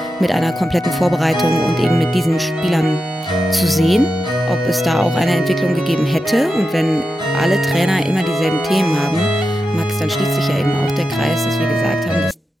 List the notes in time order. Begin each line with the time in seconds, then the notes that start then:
Already playing: D#3 B3 D#4 F#4 B4 E5
0.33 B2 F#5
0.84 C#3 B3 D#4 F#4
1.29 B3 D#4 F#4
1.33 B2 G#4 G#5
1.84 F#5
2.32 D#3 F#4 D#5
2.58 E5
2.82 F#5
3.26 A#3 E4 F#4
3.30 F#2 A#4 D#5
3.56 E5
3.79 F#5
4.24 B3 D#4 F#4 D#5
4.29 B2 B4
4.78 E5
5.02 F#5
5.26 C#3 F#4 D#5
5.76 C#5
6.25 D#3 G#4 D#5
6.49 E5
6.74 F#5
7.19 G#3 E4 C#5
7.23 C#3 A#4 A#5
7.72 G#5
8.19 E3 G#4 E5
8.44 F#5
8.68 G#5
9.13 G#3 F#4 C5
9.18 G#2 G#4 E5
9.41 F#5
9.65 G#5
10.10 G#3 E4 C#5 E5
10.15 C#3
10.62 F#5
10.87 G#5
11.11 A#2 E4 E5
11.60 D#5
12.09 F#2 C#5 E5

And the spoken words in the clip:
mit einer kompletten Vorbereitung und eben mit diesen Spielern zu sehen, ob es da auch eine Entwicklung gegeben hätte. Und wenn alle Trainer immer dieselben Themen haben, Max, dann schließt sich ja eben auch der Kreis, dass wir gesagt haben, dass